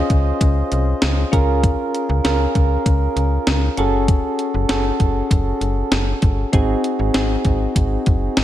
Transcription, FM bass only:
0, 0, Header, 1, 2, 480
1, 0, Start_track
1, 0, Tempo, 612245
1, 1282, Time_signature, 4, 2, 24, 8
1, 6610, End_track
2, 0, Start_track
2, 0, Title_t, "FM bass"
2, 0, Program_c, 0, 39
2, 79, Note_on_c, 0, 37, 92
2, 253, Note_off_c, 0, 37, 0
2, 320, Note_on_c, 0, 37, 96
2, 494, Note_off_c, 0, 37, 0
2, 563, Note_on_c, 0, 36, 93
2, 735, Note_off_c, 0, 36, 0
2, 803, Note_on_c, 0, 37, 99
2, 975, Note_off_c, 0, 37, 0
2, 1041, Note_on_c, 0, 37, 88
2, 1387, Note_off_c, 0, 37, 0
2, 1641, Note_on_c, 0, 37, 94
2, 1728, Note_off_c, 0, 37, 0
2, 1761, Note_on_c, 0, 37, 94
2, 1934, Note_off_c, 0, 37, 0
2, 2002, Note_on_c, 0, 37, 91
2, 2174, Note_off_c, 0, 37, 0
2, 2241, Note_on_c, 0, 37, 94
2, 2414, Note_off_c, 0, 37, 0
2, 2479, Note_on_c, 0, 37, 82
2, 2653, Note_off_c, 0, 37, 0
2, 2721, Note_on_c, 0, 37, 101
2, 2894, Note_off_c, 0, 37, 0
2, 2961, Note_on_c, 0, 30, 88
2, 3307, Note_off_c, 0, 30, 0
2, 3561, Note_on_c, 0, 30, 91
2, 3648, Note_off_c, 0, 30, 0
2, 3680, Note_on_c, 0, 30, 88
2, 3853, Note_off_c, 0, 30, 0
2, 3920, Note_on_c, 0, 30, 84
2, 4093, Note_off_c, 0, 30, 0
2, 4161, Note_on_c, 0, 30, 101
2, 4334, Note_off_c, 0, 30, 0
2, 4397, Note_on_c, 0, 30, 81
2, 4571, Note_off_c, 0, 30, 0
2, 4638, Note_on_c, 0, 30, 100
2, 4812, Note_off_c, 0, 30, 0
2, 4880, Note_on_c, 0, 31, 95
2, 5054, Note_off_c, 0, 31, 0
2, 5122, Note_on_c, 0, 32, 102
2, 5295, Note_off_c, 0, 32, 0
2, 5482, Note_on_c, 0, 32, 90
2, 5568, Note_off_c, 0, 32, 0
2, 5602, Note_on_c, 0, 32, 96
2, 5775, Note_off_c, 0, 32, 0
2, 5840, Note_on_c, 0, 32, 94
2, 6013, Note_off_c, 0, 32, 0
2, 6081, Note_on_c, 0, 32, 92
2, 6254, Note_off_c, 0, 32, 0
2, 6326, Note_on_c, 0, 30, 86
2, 6497, Note_off_c, 0, 30, 0
2, 6564, Note_on_c, 0, 32, 97
2, 6610, Note_off_c, 0, 32, 0
2, 6610, End_track
0, 0, End_of_file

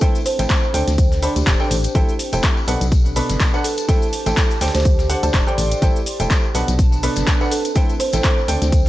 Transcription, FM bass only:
0, 0, Header, 1, 2, 480
1, 0, Start_track
1, 0, Key_signature, 0, "minor"
1, 0, Tempo, 483871
1, 15, Time_signature, 4, 2, 24, 8
1, 8810, End_track
2, 0, Start_track
2, 0, Title_t, "FM bass"
2, 0, Program_c, 0, 39
2, 388, Note_on_c, 0, 33, 81
2, 454, Note_off_c, 0, 33, 0
2, 734, Note_on_c, 0, 38, 78
2, 817, Note_off_c, 0, 38, 0
2, 869, Note_on_c, 0, 38, 96
2, 1266, Note_off_c, 0, 38, 0
2, 1349, Note_on_c, 0, 38, 90
2, 1414, Note_off_c, 0, 38, 0
2, 1455, Note_on_c, 0, 26, 86
2, 1537, Note_off_c, 0, 26, 0
2, 1695, Note_on_c, 0, 33, 105
2, 1854, Note_off_c, 0, 33, 0
2, 1934, Note_on_c, 0, 33, 98
2, 2017, Note_off_c, 0, 33, 0
2, 2309, Note_on_c, 0, 28, 82
2, 2374, Note_off_c, 0, 28, 0
2, 2655, Note_on_c, 0, 35, 77
2, 2737, Note_off_c, 0, 35, 0
2, 2789, Note_on_c, 0, 35, 94
2, 3186, Note_off_c, 0, 35, 0
2, 3270, Note_on_c, 0, 30, 82
2, 3335, Note_off_c, 0, 30, 0
2, 4229, Note_on_c, 0, 33, 82
2, 4294, Note_off_c, 0, 33, 0
2, 4575, Note_on_c, 0, 38, 78
2, 4657, Note_off_c, 0, 38, 0
2, 4709, Note_on_c, 0, 38, 93
2, 5107, Note_off_c, 0, 38, 0
2, 5189, Note_on_c, 0, 38, 90
2, 5254, Note_off_c, 0, 38, 0
2, 5294, Note_on_c, 0, 26, 84
2, 5377, Note_off_c, 0, 26, 0
2, 5535, Note_on_c, 0, 33, 106
2, 5693, Note_off_c, 0, 33, 0
2, 5774, Note_on_c, 0, 33, 97
2, 5857, Note_off_c, 0, 33, 0
2, 6149, Note_on_c, 0, 28, 82
2, 6214, Note_off_c, 0, 28, 0
2, 6495, Note_on_c, 0, 35, 76
2, 6577, Note_off_c, 0, 35, 0
2, 6629, Note_on_c, 0, 35, 98
2, 7027, Note_off_c, 0, 35, 0
2, 7109, Note_on_c, 0, 30, 82
2, 7174, Note_off_c, 0, 30, 0
2, 8069, Note_on_c, 0, 33, 86
2, 8134, Note_off_c, 0, 33, 0
2, 8415, Note_on_c, 0, 38, 74
2, 8497, Note_off_c, 0, 38, 0
2, 8549, Note_on_c, 0, 38, 93
2, 8810, Note_off_c, 0, 38, 0
2, 8810, End_track
0, 0, End_of_file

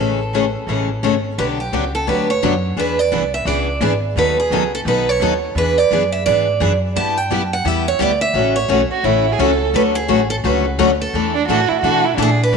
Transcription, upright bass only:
0, 0, Header, 1, 3, 480
1, 0, Start_track
1, 0, Tempo, 348635
1, 1889, Time_signature, 4, 2, 24, 8
1, 17297, End_track
2, 0, Start_track
2, 0, Title_t, "Upright bass"
2, 0, Program_c, 0, 32
2, 0, Note_on_c, 0, 33, 71
2, 731, Note_off_c, 0, 33, 0
2, 919, Note_on_c, 0, 33, 71
2, 1331, Note_off_c, 0, 33, 0
2, 1417, Note_on_c, 0, 32, 73
2, 1822, Note_off_c, 0, 32, 0
2, 1902, Note_on_c, 0, 35, 72
2, 2362, Note_off_c, 0, 35, 0
2, 2372, Note_on_c, 0, 37, 73
2, 2837, Note_off_c, 0, 37, 0
2, 2856, Note_on_c, 0, 38, 75
2, 3319, Note_off_c, 0, 38, 0
2, 3345, Note_on_c, 0, 42, 84
2, 3798, Note_off_c, 0, 42, 0
2, 3806, Note_on_c, 0, 40, 71
2, 4274, Note_off_c, 0, 40, 0
2, 4292, Note_on_c, 0, 36, 78
2, 4745, Note_off_c, 0, 36, 0
2, 4754, Note_on_c, 0, 37, 88
2, 5228, Note_off_c, 0, 37, 0
2, 5239, Note_on_c, 0, 32, 87
2, 5711, Note_off_c, 0, 32, 0
2, 5721, Note_on_c, 0, 39, 76
2, 6192, Note_off_c, 0, 39, 0
2, 6203, Note_on_c, 0, 37, 76
2, 6669, Note_off_c, 0, 37, 0
2, 6678, Note_on_c, 0, 35, 79
2, 7147, Note_off_c, 0, 35, 0
2, 7155, Note_on_c, 0, 39, 85
2, 7630, Note_off_c, 0, 39, 0
2, 7639, Note_on_c, 0, 40, 79
2, 8112, Note_off_c, 0, 40, 0
2, 8131, Note_on_c, 0, 42, 78
2, 8599, Note_off_c, 0, 42, 0
2, 8625, Note_on_c, 0, 44, 81
2, 9086, Note_off_c, 0, 44, 0
2, 9093, Note_on_c, 0, 42, 87
2, 9560, Note_off_c, 0, 42, 0
2, 9586, Note_on_c, 0, 43, 68
2, 10046, Note_off_c, 0, 43, 0
2, 10056, Note_on_c, 0, 42, 73
2, 10522, Note_off_c, 0, 42, 0
2, 10527, Note_on_c, 0, 40, 83
2, 10997, Note_off_c, 0, 40, 0
2, 11007, Note_on_c, 0, 38, 93
2, 11472, Note_off_c, 0, 38, 0
2, 11480, Note_on_c, 0, 33, 73
2, 11953, Note_off_c, 0, 33, 0
2, 11960, Note_on_c, 0, 35, 82
2, 12233, Note_off_c, 0, 35, 0
2, 12438, Note_on_c, 0, 33, 77
2, 12912, Note_off_c, 0, 33, 0
2, 12926, Note_on_c, 0, 37, 90
2, 13396, Note_off_c, 0, 37, 0
2, 13406, Note_on_c, 0, 38, 82
2, 13875, Note_off_c, 0, 38, 0
2, 13893, Note_on_c, 0, 33, 73
2, 14358, Note_off_c, 0, 33, 0
2, 14367, Note_on_c, 0, 37, 87
2, 14835, Note_off_c, 0, 37, 0
2, 14848, Note_on_c, 0, 38, 87
2, 15315, Note_off_c, 0, 38, 0
2, 15328, Note_on_c, 0, 40, 81
2, 15795, Note_off_c, 0, 40, 0
2, 15810, Note_on_c, 0, 45, 77
2, 16076, Note_off_c, 0, 45, 0
2, 16281, Note_on_c, 0, 47, 80
2, 16750, Note_off_c, 0, 47, 0
2, 16759, Note_on_c, 0, 46, 88
2, 17229, Note_off_c, 0, 46, 0
2, 17242, Note_on_c, 0, 33, 76
2, 17297, Note_off_c, 0, 33, 0
2, 17297, End_track
3, 0, Start_track
3, 0, Title_t, "Muted upright bass strokes"
3, 12250, Note_on_c, 9, 29, 38
3, 12387, Note_off_c, 9, 29, 0
3, 16101, Note_on_c, 9, 29, 39
3, 16239, Note_off_c, 9, 29, 0
3, 17297, End_track
0, 0, End_of_file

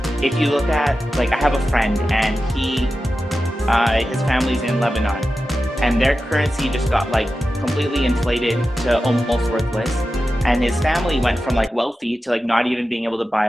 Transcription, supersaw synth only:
0, 0, Header, 1, 2, 480
1, 0, Start_track
1, 0, Tempo, 545455
1, 1482, Time_signature, 4, 2, 24, 8
1, 10279, End_track
2, 0, Start_track
2, 0, Title_t, "Supersaw synth"
2, 0, Program_c, 0, 81
2, 283, Note_on_c, 0, 74, 87
2, 486, Note_off_c, 0, 74, 0
2, 522, Note_on_c, 0, 70, 101
2, 726, Note_off_c, 0, 70, 0
2, 762, Note_on_c, 0, 70, 88
2, 864, Note_off_c, 0, 70, 0
2, 1002, Note_on_c, 0, 72, 89
2, 1340, Note_off_c, 0, 72, 0
2, 1722, Note_on_c, 0, 68, 85
2, 1824, Note_off_c, 0, 68, 0
2, 2202, Note_on_c, 0, 70, 85
2, 2406, Note_off_c, 0, 70, 0
2, 2681, Note_on_c, 0, 72, 88
2, 2885, Note_off_c, 0, 72, 0
2, 2922, Note_on_c, 0, 72, 80
2, 3024, Note_off_c, 0, 72, 0
2, 3161, Note_on_c, 0, 68, 92
2, 3263, Note_off_c, 0, 68, 0
2, 3642, Note_on_c, 0, 72, 87
2, 3744, Note_off_c, 0, 72, 0
2, 4122, Note_on_c, 0, 74, 88
2, 4326, Note_off_c, 0, 74, 0
2, 4362, Note_on_c, 0, 72, 98
2, 4566, Note_off_c, 0, 72, 0
2, 4602, Note_on_c, 0, 72, 87
2, 4704, Note_off_c, 0, 72, 0
2, 4843, Note_on_c, 0, 74, 90
2, 5181, Note_off_c, 0, 74, 0
2, 5563, Note_on_c, 0, 70, 81
2, 5664, Note_off_c, 0, 70, 0
2, 6043, Note_on_c, 0, 72, 84
2, 6247, Note_off_c, 0, 72, 0
2, 6524, Note_on_c, 0, 74, 87
2, 6727, Note_off_c, 0, 74, 0
2, 6763, Note_on_c, 0, 74, 85
2, 6865, Note_off_c, 0, 74, 0
2, 7002, Note_on_c, 0, 70, 85
2, 7104, Note_off_c, 0, 70, 0
2, 7482, Note_on_c, 0, 72, 86
2, 7584, Note_off_c, 0, 72, 0
2, 7962, Note_on_c, 0, 74, 90
2, 8166, Note_off_c, 0, 74, 0
2, 8202, Note_on_c, 0, 70, 96
2, 8406, Note_off_c, 0, 70, 0
2, 8443, Note_on_c, 0, 70, 85
2, 8544, Note_off_c, 0, 70, 0
2, 8683, Note_on_c, 0, 72, 84
2, 9021, Note_off_c, 0, 72, 0
2, 9403, Note_on_c, 0, 68, 83
2, 9504, Note_off_c, 0, 68, 0
2, 9883, Note_on_c, 0, 70, 86
2, 10086, Note_off_c, 0, 70, 0
2, 10279, End_track
0, 0, End_of_file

